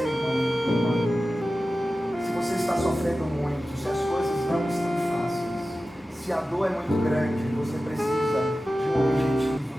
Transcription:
Already playing: F2 F3 G#3 D#4 G4
0.05 A#4
0.66 A#2 F3 G#3 B3 D4
1.06 G#4
1.41 G4
2.14 F4
2.76 D#2 D#3 C4 F4
2.81 G4
3.85 G4
4.49 F3 D4 F4 G4
6.88 G2 D3 A#3 F4 A4
7.99 A4
8.66 G4
8.95 C2 C3 D4
9.00 E4 A#4

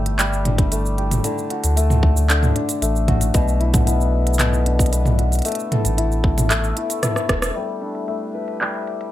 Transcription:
Already playing: G1 D3 G3 A3 B3 E4 G4 A4
0.06 closed hi-hat
0.19 G3, clap, closed hi-hat, shaker
0.33 shaker
0.45 D4, closed hi-hat, mid tom
0.58 kick, closed hi-hat
0.72 A3, closed hi-hat, shaker
0.86 shaker
0.98 G4, closed hi-hat
1.11 closed hi-hat, mid tom, shaker
1.24 D3, closed hi-hat, shaker
1.38 shaker
1.50 F#4, closed hi-hat
1.64 D2, closed hi-hat, shaker
1.77 A3, closed hi-hat, shaker
1.90 mid tom, shaker
2.03 kick
2.17 shaker
2.29 D3, clap, closed hi-hat, shaker
2.43 mid tom, shaker
2.56 D4, closed hi-hat
2.69 closed hi-hat, shaker
2.82 A1 A3, closed hi-hat, shaker
2.96 shaker
3.08 F#4, kick, closed hi-hat, mid tom
3.21 closed hi-hat, shaker
3.34 B1 B2, kick, closed hi-hat, shaker
3.48 shaker
3.60 E4, closed hi-hat
3.74 F#4, kick, closed hi-hat, mid tom, shaker
3.87 B3, closed hi-hat, shaker
4.01 shaker
4.27 closed hi-hat
4.34 shaker
4.39 B2, clap, closed hi-hat, mid tom, shaker
4.54 shaker
4.66 D4, closed hi-hat
4.79 kick, shaker
4.86 closed hi-hat
4.92 B3, closed hi-hat, shaker
5.06 mid tom, shaker
5.18 F#4, closed hi-hat
5.32 closed hi-hat, shaker
5.35 closed hi-hat
5.39 closed hi-hat
5.42 closed hi-hat
5.45 A3, closed hi-hat, shaker
5.48 closed hi-hat
5.52 closed hi-hat
5.55 closed hi-hat
5.59 shaker
5.72 A4, closed hi-hat, mid tom
5.85 A1, closed hi-hat, shaker
5.97 E4, closed hi-hat
6.12 shaker
6.24 kick
6.38 closed hi-hat, mid tom, shaker
6.50 A3, clap, closed hi-hat, shaker
6.64 shaker
6.77 E4, closed hi-hat
6.90 closed hi-hat, shaker
7.03 E4, cross-stick, closed hi-hat, mid tom, shaker
7.16 cross-stick, shaker
7.29 E1 A4, kick, cross-stick, closed hi-hat
7.42 cross-stick, closed hi-hat, shaker
7.56 G3, closed hi-hat
7.82 D4, closed hi-hat
7.95 closed hi-hat
8.08 A3, closed hi-hat
8.35 B4
8.48 closed hi-hat
8.61 G3, clap, closed hi-hat
8.87 closed hi-hat
9.01 closed hi-hat

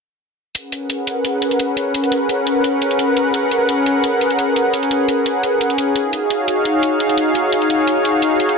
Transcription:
0.55 C#4 G#4 A#4 B4 F#5, closed hi-hat
0.72 closed hi-hat
0.90 closed hi-hat
1.07 closed hi-hat
1.25 closed hi-hat
1.42 closed hi-hat
1.51 closed hi-hat
1.59 closed hi-hat
1.77 closed hi-hat
1.94 closed hi-hat
2.04 closed hi-hat
2.12 closed hi-hat
2.29 closed hi-hat
2.47 closed hi-hat
2.64 closed hi-hat
2.82 closed hi-hat
2.91 closed hi-hat
2.99 closed hi-hat
3.17 closed hi-hat
3.34 closed hi-hat
3.51 closed hi-hat
3.69 closed hi-hat
3.86 closed hi-hat
4.04 closed hi-hat
4.21 closed hi-hat
4.30 closed hi-hat
4.39 closed hi-hat
4.56 closed hi-hat
4.74 closed hi-hat
4.83 closed hi-hat
4.91 closed hi-hat
5.09 closed hi-hat
5.26 closed hi-hat
5.43 closed hi-hat
5.61 closed hi-hat
5.70 closed hi-hat
5.78 closed hi-hat
5.96 D#4 F#4 C#5 F5, closed hi-hat
6.13 closed hi-hat
6.30 closed hi-hat
6.48 closed hi-hat
6.65 closed hi-hat
6.83 closed hi-hat
7.00 closed hi-hat
7.09 closed hi-hat
7.18 closed hi-hat
7.35 closed hi-hat
7.53 closed hi-hat
7.62 closed hi-hat
7.70 closed hi-hat
7.87 closed hi-hat
8.05 closed hi-hat
8.22 closed hi-hat
8.40 closed hi-hat
8.49 closed hi-hat

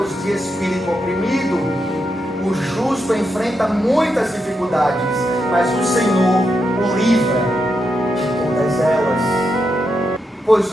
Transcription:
0.04 F#2 C#3 C#4 A#4
1.19 D#3
2.36 C#3
3.52 F#3
4.29 D#5
4.66 B1 F#3 B3 B4 D#5
5.40 A#4
5.75 G#4
6.44 F#4
6.62 A#4
6.77 F#3 B3 B4 D#5
7.47 A#4
7.80 G#4
8.48 F#4
8.82 F#1 F#3 A#3 A#4 E5
9.54 B4
9.86 F#3 A#3 C#5 E5

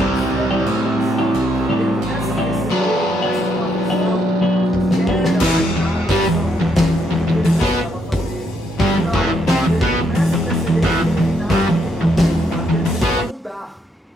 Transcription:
Already playing: C2 C3
0.00 E3 G3 C4 D4 E4 G4
0.16 muted clean electric guitar stroke
0.32 C2
0.51 E3 G3 D4 G4
0.66 A2, muted clean electric guitar stroke, crash
0.85 muted clean electric guitar stroke
1.18 E3 G3 D4 G4
1.34 C2, crash
1.68 A2 E3 G3 D4 G4
2.02 A1, crash
2.21 muted clean electric guitar stroke
2.38 E3 G3 D4 G4
2.70 B2 F#3 B3 D4 F#4
2.89 muted clean electric guitar stroke
3.22 F#3 B3 D4 F#4
3.40 muted clean electric guitar stroke
3.57 muted clean electric guitar stroke
3.90 F#3 B3 D4 F#4
4.41 F#3 B3 D4 F#4
4.73 kick
4.91 muted clean electric guitar stroke, snare
5.07 F#3 B3 D4 F#4, kick
5.25 snare
5.40 E1 E2 E3, kick, crash
5.58 E1 E2
5.75 E1 E2
6.09 G1 G2 G3, kick, open hi-hat
6.26 E1 E2
6.60 E1 E2
6.76 E1 E2, kick, snare, open hi-hat
7.11 E1 E2
7.27 E1 E2
7.43 E1 E2, open hi-hat
7.60 B1 B2 B3, kick
8.12 kick, open hi-hat
8.79 G1 G2 G3, kick, open hi-hat
8.97 E1 E2
9.13 E1 E2 E3, kick
9.30 E1 E2
9.47 C2 C3 C4, snare, open hi-hat
9.65 E1 E2
9.81 B1 B2 B3, kick
9.99 E1 E2
10.15 E1 E2, open hi-hat
10.33 E1 E2
10.50 E1 E2
10.66 E1 E2
10.83 E1 E2 E3, kick, open hi-hat
11.01 E1 E2
11.17 E1 E2
11.50 G1 G2 G3, kick, open hi-hat
11.68 E1 E2
12.02 E1 E2
12.17 E1 E2, kick, snare, open hi-hat
12.52 E1 E2
12.69 E1 E2
12.85 E1 E2, open hi-hat
13.02 B1 B2 B3, kick

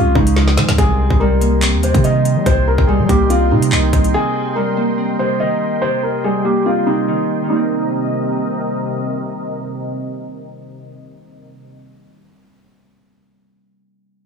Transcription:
Already playing: C#3 F3 G#3 C4 C#4 F4 G#4 F5 C6
0.00 C2
0.15 C#2 C#3 D#4, kick
0.27 closed hi-hat
0.36 F3, snare
0.48 snare
0.57 F3, snare, closed hi-hat
0.69 C#2, snare, closed hi-hat
0.78 C2 C3 G#4 A#4 D#5 G5 C6, kick, closed hi-hat
1.10 C2, kick
1.20 G3 A#4
1.41 A#3, closed hi-hat
1.62 C4, clap, closed hi-hat
1.73 D#2
1.83 C3 C5, closed hi-hat
1.94 C3, kick, closed hi-hat
2.04 D#3 D#5, closed hi-hat
2.25 closed hi-hat
2.36 G3
2.46 C2 C3 C5, kick, closed hi-hat
2.68 A#4
2.78 C2, kick
2.87 G3 G#4
2.99 G3
3.09 C2 A#3 G4, kick, closed hi-hat
3.30 C4 F4, closed hi-hat
3.51 C3 D#4
3.62 closed hi-hat
3.72 C2 D#3, clap
3.93 C2, kick, closed hi-hat
4.04 closed hi-hat
4.14 C3 G#4
4.56 G3 A#4
4.77 A#3
4.98 C4
5.19 C3 C5
5.40 D#3 D#5
5.82 C3 C5
6.03 A#4
6.24 G3 G#4
6.45 A#3 G4
6.66 C4 F4
6.87 C3 D#4
7.08 D#3
7.44 D#3
7.48 C3 G3 C4 D#4 A#4 D#5
7.52 A#3
7.56 C4

